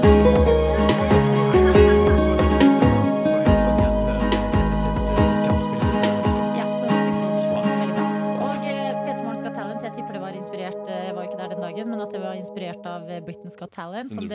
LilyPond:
<<
  \new Staff \with { instrumentName = "String section" } { \time 4/4 \key gis \minor \tempo 4 = 140 << { <gis' cis'' cis'''>1~ | <gis' cis'' cis'''>1 | <gis' b' b''>1~ | <gis' b' b''>1 |
<cis' gis''>1~ | <cis' gis''>1 | <gis gis' b' dis''>1~ | <gis gis' b' dis''>1 | } \\ { dis''1~ | dis''1 | dis''1~ | dis''1~ |
dis''1~ | dis''1 | r1 | r1 | } >> }
  \new Staff \with { instrumentName = "Nylon-string guitar" } { \time 4/4 \key gis \minor gis'8 b'8 ais'4 r8 gis'4 fis'8 | gis'4 dis'4 cis'8 b8 cis'8 dis'8 | r1 | r1 |
r1 | r1 | r1 | r1 | }
  \new Staff \with { instrumentName = "Harp" } { \time 4/4 \key gis \minor <dis gis cis' dis'>4. r16 <dis gis cis' dis'>8 r16 <dis gis cis' dis'>4~ <dis gis cis' dis'>16 r16 | <dis gis cis' fis'>4~ <dis gis cis' fis'>16 r16 <dis gis cis' dis'>16 <dis gis cis' dis'>8 r16 <dis gis cis' dis'>4~ <dis gis cis' dis'>16 r16 | <dis gis b dis'>4. r16 <dis gis b dis'>8 r16 <dis gis b dis'>4~ <dis gis b dis'>16 r16 | <dis gis b dis'>4~ <dis gis b dis'>16 r16 <dis gis b dis'>16 <dis gis b dis'>8 r16 <dis gis b dis'>4~ <dis gis b dis'>16 r16 |
<dis gis cis' dis'>4. r16 <dis gis cis' dis'>8 r16 <dis gis cis' dis'>4~ <dis gis cis' dis'>16 r16 | r1 | r1 | r1 | }
  \new Staff \with { instrumentName = "808-style bass" } { \clef bass \time 4/4 \key gis \minor cis,8. cis,4~ cis,16 e16 cis,16 cis4 cis,8 | cis,8 e,16 cis,8. cis,8 r8 gis,8 r4 | gis,,8 b,,16 gis,,4.~ gis,,16 gis,,4 gis,,8 | r1 |
r1 | r1 | r1 | r1 | }
  \new DrumStaff \with { instrumentName = "Drums" } \drummode { \time 4/4 <hh bd>8. bd16 hh8 hh8 <hh sn>8 <hh bd>8 r16 hh8 hh16 | <hh bd>8. bd16 hh8 <hh bd ss>8 <hh sn>8 <hh bd>16 hh16 r4 | <hh bd>8. bd16 hh8 hh8 <hh sn>8 <hh bd>8 r16 hh8 hh16 | <hh bd>8. bd16 hh8 <hh bd>8 <hh sn>8 <hh bd>16 hh16 r8 hh32 hh32 hh32 hh32 |
r4 r4 r4 r4 | r4 r4 r4 r4 | r4 r4 r4 r4 | r4 r4 r4 r4 | }
>>